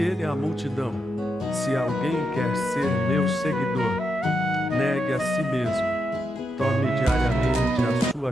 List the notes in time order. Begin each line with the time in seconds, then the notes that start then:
Already playing: G#2 B3
0.00 G#4
0.21 G#3
0.46 B3
0.70 E4
0.93 G#3
1.18 B3 C#5
1.40 B2 F#3 D#4 F#4 D#5
1.88 F#3 A#3 D#4 F#4 B4
2.11 A#3 D#4 F#4 A#4
2.34 F#3 A#3 D#4 F#4 B4
2.58 A#3 D#4 F#4
2.81 F#2 C#3 F#3 A#3 C#4 F#4 C#5
3.30 A#3 C#4 F#4
3.52 F#3 A#3 C#4 F#4 B4
3.75 F#3 A#3 C#4 F#4 A#4
3.99 E5
4.23 G#2 D#3 F#3 B3 D#4 G#4 F#5
4.71 F#3 B3 D#4 G#4 D#5
4.96 C#5
5.17 F#3 B3 D#4 G#4 D#5
5.42 D#5
5.65 G#3 B3 E4 G#4 E5
6.12 G#3 B3 E4 G#4
6.36 B3 E4 G#4
6.59 G#2 G#3 B3 E4 G#4 C#5
6.84 C#3 E5
7.07 B1 B2 D#3 F#3 B3 D#4 A#4 F#5, kick, clap, ride, shaker
7.20 D#4
7.30 C#3 B3 E5, clap
7.43 A#4
7.54 B2 F#3 B3 D#4 A#4 D#5, clap, ride, shaker
7.67 B4
7.78 A#2 B2 B3 D#4 A#4 C#5
7.90 D#4
8.02 B2 F#3 B3 D#4 A#4 D#5, snare, clap, ride, shaker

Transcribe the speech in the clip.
ele à multidão: se alguém quer ser meu seguidor, negue a si mesmo, tome diariamente a sua